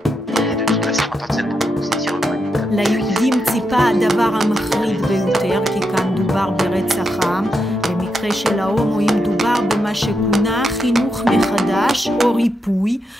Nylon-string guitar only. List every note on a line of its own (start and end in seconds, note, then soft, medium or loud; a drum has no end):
0.05 muted nylon-string guitar stroke medium
0.27 0.31 E3 soft
0.27 0.31 A3 soft
0.27 0.32 C#4 soft
0.27 0.32 E4 soft
0.32 0.36 E3 soft
0.32 0.36 A3 medium
0.32 0.36 C#4 medium
0.32 0.36 E4 medium
0.36 0.51 A2 medium
0.36 0.52 E3 medium
0.36 0.52 A3 medium
0.36 0.52 C#4 medium
0.36 0.50 E4 medium
0.52 0.67 A3 soft
0.52 0.67 C#4 soft
0.52 0.67 E4 soft
0.67 0.82 A2 medium
0.67 0.83 E3 medium
0.67 0.83 A3 medium
0.67 0.83 C#4 medium
0.67 0.81 E4 medium
0.83 0.98 A3 soft
0.83 0.98 C#4 soft
0.83 0.98 E4 soft
0.98 muted nylon-string guitar stroke medium
1.30 2.23 G2 medium
1.30 1.45 D3 soft
1.30 2.54 A#3 soft
1.30 1.76 D4 soft
1.30 1.60 G4 soft
1.46 2.55 D3 medium
1.61 1.91 F4 medium
1.78 2.53 D4 soft
1.91 2.07 E4 medium
2.07 2.22 F4 medium
2.22 2.38 F2 medium
2.22 2.54 G4 medium
2.39 2.54 G2 medium
2.53 3.79 A2 medium
2.53 2.77 A4 medium
2.70 3.47 A3 medium
2.77 2.99 F4 medium
2.87 3.78 C#4 soft
3.00 3.15 G4 medium
3.16 3.62 A4 medium
3.46 3.78 A3 medium
3.46 3.63 A#4 medium
3.63 3.77 A4 medium
3.78 4.72 D3 medium
3.78 4.25 F4 medium
3.93 4.73 F3 soft
3.93 4.39 G4 medium
4.11 5.04 G3 soft
4.40 4.70 A4 medium
4.71 4.89 D3 medium
4.71 4.86 A#4 medium
4.87 5.04 C#3 medium
4.87 5.02 A4 medium
5.02 6.27 C3 medium
5.02 5.20 G3 soft
5.02 5.35 C4 soft
5.02 5.65 E4 soft
5.02 5.26 C5 medium
5.20 6.27 G3 soft
5.27 5.49 B4 medium
5.36 6.27 C4 soft
5.49 5.98 A4 medium
5.66 5.81 G4 medium
5.81 6.28 F#4 medium
5.98 6.13 B2 soft
5.98 6.29 E4 medium
6.13 6.28 A2 soft
6.29 7.22 G2 medium
6.29 6.91 A#4 soft
6.45 7.54 D3 soft
6.60 7.05 F4 medium
6.76 7.52 A#3 soft
6.91 7.38 E4 medium
7.07 7.54 F4 medium
7.22 7.38 F2 soft
7.38 7.53 G2 medium
7.45 7.53 G4 medium
7.53 8.78 A2 medium
7.53 8.16 A4 medium
7.69 8.46 A3 soft
7.84 8.78 C#5 medium
8.32 8.61 C#4 soft
8.47 8.78 A3 medium
8.63 8.76 C#4 soft
8.78 10.03 D3 medium
8.78 9.39 D5 soft
8.93 9.08 D4 soft
9.09 9.54 F4 medium
9.40 9.87 E4 medium
9.55 9.71 F4 medium
9.71 10.00 D4 medium
9.71 9.87 G4 medium
9.87 11.27 A4 medium
10.02 11.27 A2 medium
10.02 10.17 A3 soft
10.02 10.33 E4 soft
10.18 10.95 A3 soft
10.34 10.49 E4 soft
10.50 10.65 E4 soft
10.66 10.80 E4 soft
10.82 11.11 E4 soft
10.96 11.25 A3 medium
11.12 11.26 E4 soft
11.27 11.42 G2 medium
11.27 11.42 D3 medium
11.27 11.42 F3 medium
11.27 11.42 A#3 medium
11.27 11.42 D4 medium
11.27 11.41 G4 medium
11.42 11.56 F3 soft
11.42 11.57 A#3 soft
11.42 11.58 D4 soft
11.42 11.57 G4 soft
11.58 11.73 F3 soft
11.58 11.73 A#3 medium
11.58 11.72 D4 medium
11.58 11.71 G4 medium
11.73 11.88 F3 soft
11.73 11.89 A#3 soft
11.73 11.89 D4 soft
11.73 11.88 G4 medium
11.89 muted nylon-string guitar stroke medium
12.05 12.45 F3 soft
12.05 12.45 A#3 soft
12.05 12.45 D4 medium
12.05 12.45 G4 soft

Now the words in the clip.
mais de toute façon à partir du moment où vous étiez reconnu comme ליהודים ציפה הדבר המחריד ביותר כי כאן דובר ברצח עם במקרה של ההומואים דובר במה שכונה חינוך מחדש או ריפוי.